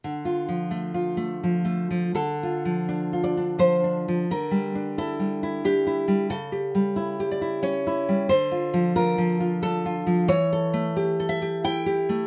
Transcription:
\new Staff \with { instrumentName = "Nylon-string guitar" } { \time 3/4 \key d \minor \tempo 4 = 89 << { r2. | a'4. d''8 c''4 | bes'4 a'4 g'4 | a'4. d''8 cis''4 |
c''4 bes'4 a'4 | cis''4. e''8 g''4 | } \\ { \tuplet 3/2 { d8 f'8 f8 a8 f'8 a8 f8 a8 f8 } | \tuplet 3/2 { d8 f'8 f8 d'8 f'8 d'8 f8 d'8 f8 } | \tuplet 3/2 { d8 g8 d'8 e'8 g8 e'8 d'8 e'8 g8 } | \tuplet 3/2 { cis8 g'8 g8 e'8 g'8 e'8 cis'8 e'8 g8 } |
\tuplet 3/2 { d8 f'8 f8 f'8 f8 f'8 d'8 f'8 f8 } | \tuplet 3/2 { e8 a'8 a8 g'8 a'8 g'8 e'8 g'8 a8 } | } >> }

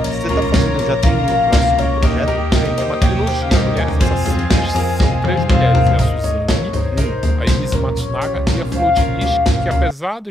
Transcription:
<<
  \new Staff \with { instrumentName = "Soft synth lead" } { \time 4/4 \key bes \dorian \tempo 4 = 121 des''4 des''4 f''8 f''4 des''8 | ees''4 ees''4 g''8. f''16 ees''8 aes''8~ | aes''2. f''4 | ees''4 des''4 c''4. bes'8 |
des''4 des''8 f''4. f''4 | }
  \new Staff \with { instrumentName = "Violin section" } { \time 4/4 \key bes \dorian <bes' bes''>1 | <g' g''>1 | <f' f''>2 <f' f''>2 | r1 |
r1 | }
  \new Staff \with { instrumentName = "Grand piano" } { \time 4/4 \key bes \dorian <bes des' f' bes'>8 <bes des' f' bes'>8 <bes des' f' des''>8 <bes des' f' bes'>8 <bes des' f' bes'>8 <bes des' f' bes'>8 <bes des' f' bes'>8 <bes des' f' bes'>8 | <bes ees' g' bes'>8 <bes ees' g' bes'>8 <bes ees' g' bes'>8 <bes ees' g' c''>8 <bes ees' g' des''>8 <bes ees' g' c''>8 <bes ees' g' c''>8 <bes ees' g' des''>8 | <c' f' aes' c''>8 <c' f' aes' c''>8 <c' f' aes' ees''>8 <c' f' aes' bes'>8 <c' f' aes' ees''>8 <c' f' aes' c''>8 <c' f' aes' c''>8 <c' f' aes' bes'>8 | <ees' aes' bes'>8 <ees' aes' des''>8 <ees' aes' bes'>8 <ees' aes' c''>8 <ees' aes' bes'>8 <ees' aes' c''>8 <ees' aes' bes'>8 <des' f' bes'>8~ |
<des' f' bes'>8 <des' f' g'>8 <des' f' bes'>8 <des' f' c''>8 <des' f' bes'>8 <des' f' g'>8 <des' f' bes'>8 <des' f' bes'>8 | }
  \new Staff \with { instrumentName = "Grand piano" } { \clef bass \time 4/4 \key bes \dorian bes,4 r2. | ees4. r2 r8 | r1 | aes,4. r2 bes,8~ |
bes,4 r2. | }
  \new Staff \with { instrumentName = "Picked electric bass" } { \clef bass \time 4/4 \key bes \dorian bes,,8. c,8. bes,,4 bes,,8 des,8 des,8 | ees,2 ees,4 g,8 ees,8 | f,8. f,8. f,4 f,8 f,8 g,,8 | aes,,4. aes,,4 ees,8 c,8 bes,,8 |
bes,,8. des,16 bes,,4 bes,,4 aes,,8 des,8 | }
  \new DrumStaff \with { instrumentName = "Drums" } \drummode { \time 4/4 cymr8 <cymr tomfh>16 cymr16 <bd cymr sn>8 cymr8 <bd cymr>8 cymr8 <bd cymr sn>8 cymr8 | <bd cymr>8 <cymr tomfh>8 <bd cymr sn>16 cymr16 cymr8 <bd cymr>8 cymr8 <bd cymr sn>8 cymr16 tomfh16 | <bd cymr>8 <cymr tomfh>16 cymr16 <bd cymr sn>8 cymr8 <bd sn>8 tommh16 tommh16 <bd toml>8 tomfh16 tomfh16 | <hh bd>8 <hh tomfh>8 <hh bd sn>8 <hh tomfh>8 <hh bd>8 <hh tomfh>8 <hh bd sn>8 <hh bd tomfh>8 |
hh8 hh8 <hh bd sn>8 <hh tomfh>8 <hh bd>8 <hh tomfh>8 <hh bd sn>8 <hh tomfh>8 | }
>>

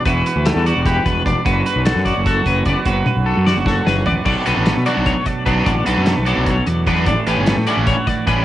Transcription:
<<
  \new Staff \with { instrumentName = "Clean electric guitar" } { \time 7/8 \key b \minor \tempo 4 = 150 b'4 a'8 d''8 g'8 b'8 d''8 | b'4 a'8 d''8 a'8 b'8 d''8 | b'4 a'8 d''8 a'8 b'8 d''8 | d''8 b'4 d''8 cis''8 d''8 b'8 |
d''8 b'4 d''8 cis''8 d''8 b'8 | d''8 b'4 d''8 cis''8 d''8 b'8 | }
  \new Staff \with { instrumentName = "Clean electric guitar" } { \time 7/8 \key b \minor << { fis'8 b'4 fis'8 b'4 d'8 | fis'8 b'4 fis'8 fis'4 b8 | fis'8 b'4 fis'8 fis'4 b8 | <fis a d' a'>8 a'8 a8 fis'16 a'4~ a'16 d'8 |
d'8 a'8 a8 a'4. d'8 | d'8 g'8 a8 fis'4. d'8 | } \\ { e4 g4. b,4 | fis,4 fis4. fis,4 | fis,4 fis4. fis,4 | b,4. fis4. fis,8 |
b,4. fis4. fis,8 | a,4. e4. a,8 | } >> }
  \new Staff \with { instrumentName = "Overdriven electric guitar" } { \time 7/8 \key b \minor r2. r8 | r2. r8 | r2. r8 | r8 <fis b d' fis'>8 r8 <fis b d' fis'>8 r4 <fis b d' fis'>8 |
r8 <fis b d' fis'>8 r8 <fis b d' fis'>8 r4 <fis b d' fis'>8 | r8 <e g cis' g'>8 r8 <e g cis' g'>8 r4 <e g cis' g'>8 | }
  \new Staff \with { instrumentName = "Fingered electric bass" } { \clef bass \time 7/8 \key b \minor e,,8 r16 d,8 e,8 e,,8. e,,8 e,,16 r16 | fis,,8 r16 b,,8 fis,8 fis,,8. fis,,8 fis,,16 r16 | fis,,8 r16 b,,8 fis,8 fis,,8. fis,,8 a,,16 r16 | b,,16 r16 b,,16 a,,8 b,16 r16 b,,8 r8. b,,8 |
a,,8 b,,16 fis,8 b,,8 b,,8. e,4 | a,,16 r16 a,,16 g,,8 a,16 r16 a,,8 r8. a,,8 | }
  \new DrumStaff \with { instrumentName = "Drums" } \drummode { \time 7/8 <hh bd>8 hh8 <hh sn>8 hh8 <hh bd>8 <hh bd>8 <hh bd>8 | <hh bd>8 hh8 <hh sn>8 <hh bd sn>8 <hh bd>8 <hh bd>8 <hh bd>8 | <hh bd>8 tommh8 r8 sn8 <bd sn>8 sn8 tomfh8 | <cymc bd>8 hh8 <hh sn>8 hh8 <hh bd>8 <hh bd>8 <hh bd>8 |
<hh bd>8 hh8 <hh sn>8 hh8 <hh bd>8 hh8 <hh bd>8 | <hh bd>8 hh8 <hh sn>8 hh8 <hh bd>8 <hh bd sn>8 <hh bd>8 | }
>>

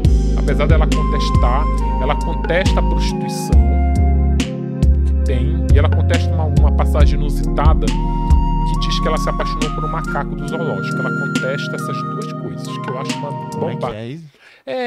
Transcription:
<<
  \new Staff \with { instrumentName = "Flute" } { \time 4/4 \key aes \major \tempo 4 = 69 r4 c'''4 bes''8. aes''16 bes''8 aes''8 | f''4 r2. | r4 bes''4 des'''4 ees'''8 f'''8 | f'''4. ees'''8. r16 c'''8 bes''8. r16 | }
  \new Staff \with { instrumentName = "Analog synth pad" } { \time 4/4 \key aes \major << { <bes' c'' g''>2. <ees' ges' c''>4 | <c' f' c''>1 | <ges des' f''>1 | <c' bes' ees''>1 | } \\ { aes1 | des1 | ees1 | c1 | } >> }
  \new Staff \with { instrumentName = "Tine electric piano" } { \time 4/4 \key aes \major <des' ges'>16 r2. r8. | r2 r8 des''16 f''16 f''8 aes''8 | r1 | r1 | }
  \new Staff \with { instrumentName = "Tine electric piano" } { \time 4/4 \key aes \major <ees aes bes c' g'>8 <ees aes bes c' g' aes'>4. r4 <ees ges aes c' ges'>8 <ees ges aes c' ges'>8 | <des f aes c' f'>8 <des f aes c' g'>4. r4. <des f aes c' aes'>8 | <ees ges bes des' f'>8 <ees f ges bes des' f'>4. r4. <ees ges bes des' f'>8 | <ees g bes c' g'>8 <ees g bes c' f'>4. r4. <ees g bes c' bes'>8 | }
  \new Staff \with { instrumentName = "808-style bass" } { \clef bass \time 4/4 \key aes \major aes,,8. aes,,8. aes,,4. aes,,8 r8 | des,8 des,8 r8 des,4 f,4 des,8 | ees,,8. ees,,8. ees,,2~ ees,,8 | r1 | }
  \new DrumStaff \with { instrumentName = "Drums" } \drummode { \time 4/4 <cymc hh bd>8 hh16 bd16 <hh sn>8 <hh bd>8 hh8 hh16 ss16 <hh sn>8 hh8 | <hh bd>8 hh8 <hh sn>8 <hh bd>8 hh8 <hh bd>16 ss16 <hh sn>8 <hh bd>8 | <hh bd>8 hh16 bd16 <hh sn>8 <hh bd>8 hh8 hh16 ss16 <hh sn>8 hh8 | hh8 hh8 <hh sn>8 hh8 hh8 hh16 ss16 <hh sn>8 hh8 | }
>>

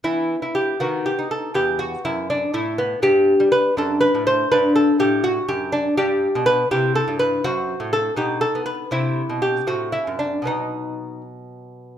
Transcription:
<<
  \new Staff \with { instrumentName = "Lute" } { \time 6/8 \key e \minor \tempo 4. = 81 << { e'4 g'8 fis'8 g'8 a'8 | g'8 fis'8 e'8 d'8 e'8 b8 | g'4 b'8 a'8 b'8 c''8 | b'8 a'8 g'8 fis'8 g'8 d'8 |
g'4 b'8 g'8 a'8 b'8 | fis'4 a'8 g'8 a'8 b'8 | e'4 g'8 fis'8 e'8 d'8 | dis'4. r4. | } \\ { b4. b4. | b2. | b4. d'4. | d'2. |
d'4. e'4. | c'4. dis'4. | c'4. c'4. | r2. | } >> }
  \new Staff \with { instrumentName = "Lute" } { \clef bass \time 6/8 \key e \minor e8. e'8. dis8. dis'8. | e,4 fis,4 a,4 | g,8. g8. fis,8. a,8. | g,4 a,4 fis,4 |
g,8. b,8. c8. g,8. | fis,8. a,8. b,8. b8. | c8. b,8. a,8. fis,8. | <b, fis b>2. | }
>>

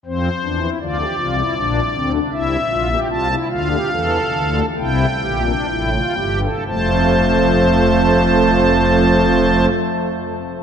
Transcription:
<<
  \new Staff \with { instrumentName = "Pipe organ" } { \time 4/4 \key f \major \tempo 4 = 68 << { c''4 d''2 e''4 | a''8 f''4. g''2 | <f a a''>1 | } \\ { c'8 d'16 e'16 f'16 g'16 f'16 e'16 d'8 c'16 d'16 e'8 f'16 g'16 | f'16 e'16 f'16 g'16 a'4 e'8 g'16 d'16 e'16 f'16 g'16 a'16 | c''1 | } >> }
  \new Staff \with { instrumentName = "Pipe organ" } { \clef bass \time 4/4 \key f \major <f, f>8 <e, e>8 <d, d>8 <c, c>8 <bes,, bes,>8 <d, d>8 <c, c>8 <bes,, bes,>8 | <c, c>8 <d, d>8 <e, e>8 <d, d>8 <c, c>8 <bes,, bes,>8 <a,, a,>8 <g,, g,>8 | <f,, f,>1 | }
>>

